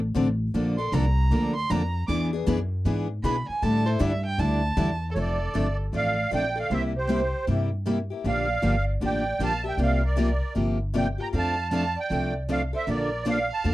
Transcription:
Already playing: upright bass A1
0.15 upright bass A1, steel-string acoustic guitar D3 F3 C4 D4 A4
0.54 upright bass A#1, steel-string acoustic guitar D3 F3 A#3 D4 A4
0.78 steel-string acoustic guitar A#3 D4 A4, violin C6
0.92 upright bass C2, steel-string acoustic guitar D3 F3 A#3 D4 A4, violin A#5
1.30 upright bass D2, steel-string acoustic guitar D3 F3 A#3 D4 A4
1.56 violin C6
1.70 upright bass F2, steel-string acoustic guitar D3 F3 A#3 D4 A4, violin A#5
2.07 upright bass E2, steel-string acoustic guitar E3 B3 D4 G#4 B4, violin D6
2.33 steel-string acoustic guitar B3 D4 G#4
2.46 upright bass F#2, steel-string acoustic guitar E3 B3 D4 G#4 B4
2.85 upright bass G#2, steel-string acoustic guitar E3 B3 D4 G#4 B4
3.23 upright bass B2, steel-string acoustic guitar E3 B3 D4 G#4 B4, violin B5
3.48 violin G#5, muted upright bass stroke
3.62 upright bass A2, steel-string acoustic guitar D3 G3 D4 E4 A4, violin A5
3.86 steel-string acoustic guitar D4 E4 A4, violin C5
3.99 upright bass G2, steel-string acoustic guitar D3 G3 D4 E4 A4, violin E5
4.26 violin G5
4.38 upright bass D2, steel-string acoustic guitar D3 G3 D4 E4 A4, violin A5
4.77 upright bass E2, steel-string acoustic guitar D3 G3 D4 E4 A4
5.11 violin A4, accordion C#5
5.16 upright bass F1, steel-string acoustic guitar F3 A3 C4 D4 A4, violin A4
5.21 accordion D5
5.54 upright bass G1, steel-string acoustic guitar F3 A3 C4 D4 A4
5.93 upright bass A1, steel-string acoustic guitar F3 A3 C4 D4 A4, violin D5, accordion F5
6.31 upright bass A#1, steel-string acoustic guitar F3 A3 C4 D4 A4, violin D5, accordion G5
6.56 steel-string acoustic guitar A3 D4 A4, violin D5
6.60 accordion F5
6.70 upright bass C2, steel-string acoustic guitar C3 G3 A#3 E4 G4, violin C5, accordion E5
6.96 violin G4, accordion C5
7.09 steel-string acoustic guitar C3 G3 A#3 E4 G4
7.47 upright bass G2, steel-string acoustic guitar C3 G3 A#3 E4 G4
7.86 steel-string acoustic guitar C3 G3 A#3 E4 G4
8.10 steel-string acoustic guitar A#3 E4 G4
8.24 upright bass A#1, steel-string acoustic guitar D3 F3 A#3 D4 G4, violin D5, accordion F5
8.63 upright bass G1, steel-string acoustic guitar D3 F3 A#3 D4 G4
9.01 upright bass A1, steel-string acoustic guitar D3 F3 A#3 D4 G4, violin D5
9.06 accordion G5
9.39 upright bass A#1, steel-string acoustic guitar D3 F3 A#3 D4 G4, violin F5
9.44 accordion A5
9.64 steel-string acoustic guitar A#3 D4 G4, violin E5
9.69 accordion G5
9.77 upright bass C2, steel-string acoustic guitar C3 F3 A#3 F4 G4, violin D5
9.83 accordion F5
10.04 violin A#4, accordion D5
10.16 steel-string acoustic guitar C3 F3 A#3 F4 G4
10.55 upright bass G1, steel-string acoustic guitar C3 F3 A#3 F4 G4
10.94 steel-string acoustic guitar C3 F3 A#3 F4 G4, violin D5, accordion G5
11.18 steel-string acoustic guitar A#3 F4 G4, violin G5
11.23 accordion A#5
11.33 upright bass F2, steel-string acoustic guitar F3 A3 C4 D4 A4, violin F5
11.38 accordion A5
11.71 steel-string acoustic guitar F3 A3 C4 D4 A4, violin F5
11.75 accordion A5
11.96 violin D5, accordion G5
12.10 upright bass C2, steel-string acoustic guitar F3 A3 C4 D4 A4
12.49 steel-string acoustic guitar F3 A3 C4 D4 A4, violin D5, accordion F5
12.73 steel-string acoustic guitar A3 D4 A4, violin C5, accordion E5
12.87 upright bass A#1, steel-string acoustic guitar D3 F3 A#3 D4 A4, violin A#4, accordion D5
13.26 steel-string acoustic guitar D3 F3 A#3 D4 A4, violin D5, accordion F5
13.50 violin F5, accordion A5
13.64 upright bass F2, steel-string acoustic guitar D3 F3 A#3 D4 A4

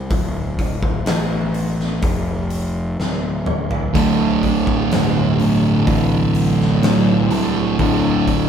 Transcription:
0.11 picked electric bass D1, kick, open hi-hat
0.59 kick, open hi-hat
0.83 kick
1.06 picked electric bass A1, snare, open hi-hat
1.54 open hi-hat
1.80 snare
2.02 picked electric bass F1, kick, open hi-hat
2.50 open hi-hat
2.99 picked electric bass D1, snare
3.46 mid tom
3.71 floor tom
3.95 picked electric bass D1, distorted electric guitar D2 A2 D3, synth drone D3 A3 E4, kick, open hi-hat, splash
4.43 kick, open hi-hat
4.67 kick
4.92 picked electric bass G1, snare, open hi-hat
5.39 distorted electric guitar D2 A2 D3, open hi-hat
5.87 picked electric bass A1, kick, open hi-hat
6.35 open hi-hat
6.61 snare
6.83 picked electric bass B1, distorted electric guitar D2 A2 D3, snare, open hi-hat
7.30 picked electric bass C2, distorted electric guitar D2 A2 D3, open hi-hat
7.79 picked electric bass D1, distorted electric guitar D2 A2, kick, open hi-hat
7.83 distorted electric guitar D3
8.28 kick, open hi-hat

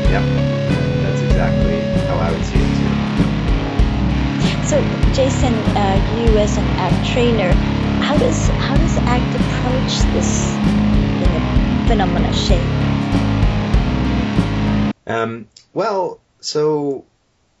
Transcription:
0.03 fingered electric bass C#1, distorted electric guitar C#2 G#2 C#3, kick, open hi-hat
0.07 lead electric guitar B4
0.37 lead electric guitar C#5
0.68 fingered electric bass E1, lead electric guitar B4, snare, open hi-hat
1.30 fingered electric bass E1, lead electric guitar C#5, kick, open hi-hat
1.60 distorted electric guitar G#2 C#3, kick
1.65 distorted electric guitar C#2
1.92 fingered electric bass G#1, distorted electric guitar C#2 G#2 C#3, snare, open hi-hat
2.24 distorted electric guitar C#2 G#2 C#3, snare
2.40 floor tom
2.54 fingered electric bass C#1, overdriven electric guitar C#2 G#2 C#3, kick, crash
2.85 overdriven electric guitar C#2 G#2 C#3, crash
3.05 snare
3.16 fingered electric bass G#1, overdriven electric guitar C#2 G#2 C#3, snare, crash
3.47 overdriven electric guitar C#2 G#2 C#3, kick, crash
3.51 distorted electric guitar C#2
3.78 fingered electric bass B1, overdriven electric guitar C#2 G#2 C#3, kick, crash
4.09 overdriven electric guitar C#2 G#2 C#3, crash
4.41 fingered electric bass G#1, overdriven electric guitar C#2 G#2 C#3, snare, crash
4.71 overdriven electric guitar C#2 G#2 C#3, crash
5.02 fingered electric bass C#1, overdriven electric guitar C#2 G#2 C#3, kick, crash
5.33 overdriven electric guitar C#2 G#2 C#3, crash
5.53 snare
5.64 fingered electric bass G#1, overdriven electric guitar C#2 G#2 C#3, snare, crash
5.96 overdriven electric guitar C#2 G#2 C#3, kick, crash
6.27 fingered electric bass B1, overdriven electric guitar C#2 G#2 C#3, kick, crash
6.57 overdriven electric guitar C#2 G#2 C#3, crash
6.88 fingered electric bass G#1, overdriven electric guitar C#2 G#2 C#3, snare, crash
7.20 overdriven electric guitar C#2 G#2 C#3, crash
7.51 fingered electric bass C#1, overdriven electric guitar C#2 G#2 C#3, kick, crash
7.82 overdriven electric guitar C#2 G#2 C#3, crash
8.13 fingered electric bass G#1, overdriven electric guitar C#2 G#2 C#3, snare, crash
8.43 overdriven electric guitar C#2 G#2 C#3, kick, crash
8.47 distorted electric guitar C#2
8.74 fingered electric bass B1, overdriven electric guitar C#2 G#2 C#3, kick, crash
9.06 overdriven electric guitar C#2 G#2 C#3, crash
9.37 fingered electric bass G#1, overdriven electric guitar C#2 G#2 C#3, snare, crash
9.68 overdriven electric guitar C#2 G#2 C#3, crash
10.00 fingered electric bass C#1, overdriven electric guitar C#2 G#2 C#3, kick, crash
10.30 overdriven electric guitar C#2 G#2 C#3, crash
10.51 snare
10.61 fingered electric bass G#1, overdriven electric guitar C#2 G#2 C#3, crash
10.66 snare
10.93 overdriven electric guitar C#2 G#2 C#3, kick, crash
10.97 distorted electric guitar C#2
11.24 fingered electric bass B1, overdriven electric guitar C#2 G#2 C#3, kick
11.54 overdriven electric guitar C#2 G#2 C#3, kick
11.59 distorted electric guitar C#2
11.72 mid tom
11.86 fingered electric bass G#1, overdriven electric guitar C#2 G#2 C#3, kick
12.17 overdriven electric guitar C#2 G#2 C#3, floor tom
12.33 floor tom
12.48 fingered electric bass C#1, overdriven electric guitar C#2 G#2 C#3, kick, crash
12.80 overdriven electric guitar C#2 G#2 C#3, crash
13.00 snare
13.11 fingered electric bass G#1, overdriven electric guitar C#2 G#2 C#3, snare, crash
13.42 overdriven electric guitar C#2 G#2 C#3, kick, crash
13.73 fingered electric bass B1, overdriven electric guitar C#2 G#2 C#3, kick, crash
14.04 overdriven electric guitar C#2 G#2 C#3, crash
14.36 fingered electric bass G#1, overdriven electric guitar C#2 G#2 C#3, snare, crash
14.66 overdriven electric guitar C#2 G#2 C#3, crash

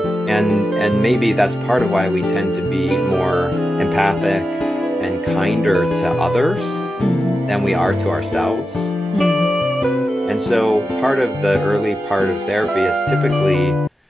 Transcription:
Already playing: alto saxophone A4
0.04 nylon-string guitar F3 A3 D4 G4, violin section D4 G4 A4 F6
0.27 vibraphone F4, alto saxophone B4
0.41 vibraphone A4
0.49 nylon-string guitar A3 D4 G4
0.72 alto saxophone C5
0.92 nylon-string guitar C3
1.13 nylon-string guitar A3 D4 G4
1.79 nylon-string guitar F3 A3 D4 G4
2.22 nylon-string guitar A3 D4 G4, vibraphone A4
2.65 nylon-string guitar C3
2.88 nylon-string guitar A3 D4 G4, alto saxophone B4
3.08 vibraphone D5
3.13 alto saxophone G4
3.24 vibraphone F5
3.31 alto saxophone A4, vibraphone D5
3.41 vibraphone G5
3.51 nylon-string guitar E3 C4 D4 G#4, violin section D4 E4 G#4 D5
3.57 alto saxophone G#4
4.17 nylon-string guitar C4 D4 G#4
4.21 alto saxophone E4
4.60 nylon-string guitar C4 D4 G#4
4.83 vibraphone B4
5.25 nylon-string guitar E3 C4 D4 G#4, vibraphone D5
5.75 alto saxophone B4
5.91 nylon-string guitar D4 G#4
6.13 nylon-string guitar B2
6.38 alto saxophone G#4
6.56 nylon-string guitar F3 B3 D#4, violin section B3 F4 G4 D#5
6.61 alto saxophone G4
7.00 nylon-string guitar C3 A#3 E4 A4, violin section A#3 E4 A4 C5 D5
7.22 vibraphone E5
7.65 nylon-string guitar A#3 E4 A4
7.88 nylon-string guitar G2
8.31 nylon-string guitar A#3 E4 A4
8.74 nylon-string guitar F3 D4 G4 A4, violin section A3 F4 G4
9.18 nylon-string guitar D4 G4 A4, alto saxophone D5
9.40 vibraphone C5
9.61 nylon-string guitar C3
9.82 nylon-string guitar C4 F#4 B4, alto saxophone B4
10.02 violin section C4 F#4 B4 E5
10.09 alto saxophone A4
10.46 nylon-string guitar G3 C4 F4 A4, violin section A4 F5 G5
10.68 vibraphone D5
10.89 nylon-string guitar C4 F4 A4
11.34 nylon-string guitar D3, vibraphone B4
11.55 nylon-string guitar B3 F4 G#4, vibraphone F5
11.75 violin section B3 G#4 G5
12.20 nylon-string guitar G3 B3 F4 G#4
12.63 nylon-string guitar B3 F4 G#4, vibraphone D5
12.68 alto saxophone F5
13.07 nylon-string guitar D3
13.29 nylon-string guitar B3 F4 G#4, alto saxophone D5
13.54 alto saxophone B4

